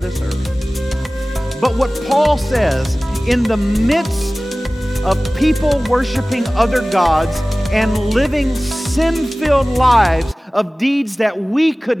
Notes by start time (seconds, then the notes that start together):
Already playing: A#4 C5
0.02 tabla ge, cabasa
0.15 C2 D#4, cabasa
0.31 G3, closed hi-hat, cabasa
0.45 C5, kick, closed hi-hat, cabasa
0.61 G4, closed hi-hat, cabasa
0.75 C5, cabasa
0.91 C2 C4, closed hi-hat, tabla na, tabla tin, cabasa
1.05 C4, kick, cross-stick, closed hi-hat, cabasa
1.22 cabasa
1.35 G1 G4, tabla na, tabla tin, cabasa
1.51 closed hi-hat, tabla tin, cabasa
1.65 A#4 C5, kick, closed hi-hat, cabasa
1.81 closed hi-hat, cabasa
1.95 D#4, cabasa
2.11 G3, closed hi-hat, cabasa
2.25 C2, kick, cross-stick, closed hi-hat, cabasa
2.41 G4, tabla ge, cabasa
2.55 C2, tabla na, cabasa
2.71 C4, closed hi-hat, cabasa
2.85 C4, kick, closed hi-hat, cabasa
3.01 closed hi-hat, tabla na, cabasa
3.15 G4, tabla tin, tabla ge, cabasa
3.31 C2, closed hi-hat, tabla tin, cabasa
3.45 C5, kick, cross-stick, closed hi-hat, cabasa
3.61 cabasa
3.75 G1 D#4, cabasa
3.91 G3, closed hi-hat, tabla na, tabla tin, cabasa
4.05 G4, kick, closed hi-hat, cabasa
4.21 G4, closed hi-hat, cabasa
4.35 B4, cabasa
4.51 B3, closed hi-hat, cabasa
4.65 G1 B3, kick, cross-stick, closed hi-hat, cabasa
4.82 tabla ge, cabasa
4.95 G1 G4, cabasa
5.11 closed hi-hat, cabasa
5.25 B4 C5, kick, closed hi-hat, cabasa
5.42 closed hi-hat, cabasa
5.55 D4, cabasa
5.71 G1 G3, closed hi-hat, tabla na, tabla tin, cabasa
5.85 B4, kick, cross-stick, closed hi-hat, cabasa
6.02 G4, cabasa
6.15 G2, tabla na, tabla tin, cabasa
6.31 B3, closed hi-hat, tabla tin, cabasa
6.45 B3 D5, kick, closed hi-hat, cabasa
6.62 closed hi-hat, cabasa
6.76 G4, cabasa
6.92 closed hi-hat, cabasa
7.05 G1 B4, kick, cross-stick, closed hi-hat, cabasa
7.22 tabla ge, cabasa
7.35 G1 D4, tabla na, cabasa
7.51 G3, closed hi-hat, cabasa
7.65 kick, closed hi-hat, cabasa
7.81 G4, closed hi-hat, tabla na, cabasa
7.95 G1 D4, tabla tin, tabla ge, cabasa
8.11 F4, closed hi-hat, tabla tin, cabasa
8.25 G4, kick, cross-stick, closed hi-hat, cabasa
8.41 B3, cabasa
8.55 B3, cabasa
8.71 closed hi-hat, tabla na, tabla tin, cabasa
8.85 C4, kick, closed hi-hat, cabasa
9.02 closed hi-hat, cabasa
9.15 G4, cabasa
9.32 closed hi-hat, cabasa
9.45 C2 C5, kick, cross-stick, closed hi-hat, cabasa
9.61 tabla ge, cabasa
9.75 C2 D#4, cabasa
9.91 C4, closed hi-hat, cabasa
10.05 kick, closed hi-hat, cabasa
10.21 G4, closed hi-hat, cabasa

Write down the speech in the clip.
this earth. But what Paul says, in the midst of people worshiping other gods and living sin filled lives of deeds that we could